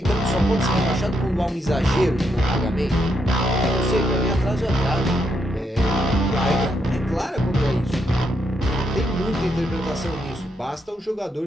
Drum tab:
HH |o---o---o---o---|o---o---o---o---|o---o---o---o---|o---o---o---o---|
SD |----o-----o-o---|----o-----o-o---|-o--o-----o-o---|----o-----------|
BD |o-o-------o--o--|o-o-----o-o-----|o-o-------o--o--|o-o---o-o---o-o-|